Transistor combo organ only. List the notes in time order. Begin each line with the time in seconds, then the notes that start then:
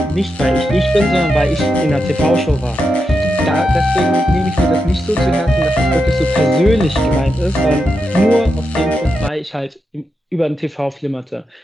0.39 C4 F4 G#4
0.99 C4 F4 G#4
1.59 C4 D#4 G4
2.19 C4 D#4 G4
2.79 C4 D#4 F4
3.39 C4 D#4 A#4
3.98 C4 D#4 G4
4.57 C4 D#4 F4
5.17 C4 F4 G#4
5.76 C4 F4 G4
6.36 C4 D#4 G4
6.96 C4 D#4 A#4
7.55 C4 D#4 G4
8.15 C4 D#4 G4
8.75 A#3 D#4 G4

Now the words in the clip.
Nicht, weil ich ich bin, sondern weil ich in einer TV-Show war. Da, deswegen nehme ich mir das nicht so zu Herzen, dass es wirklich so persönlich gemeint ist, sondern nur aus dem Grund, weil ich halt im, über den TV flimmerte.